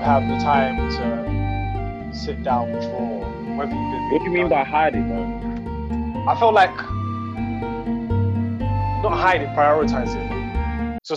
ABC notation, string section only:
X:1
M:5/8
L:1/8
Q:1/4=123
K:Gdor
V:1 name="String section"
[F,B,G]4- [F,B,G] | [F,B,G]4- [F,B,G]- | [F,B,G]4- [F,B,G]- | [F,B,G]4- [F,B,G]- |
[F,B,G]4- [F,B,G] | [C,B,E]4- [C,B,E]- | [C,B,E]4- [C,B,E] | [D,CF]4- [D,CF] |
[F,B,A]4- [F,B,A] |]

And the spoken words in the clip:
have the time to sit down, draw. Whether you've been. What do you making mean by hide it though? I feel like not hide it, prioritize it. So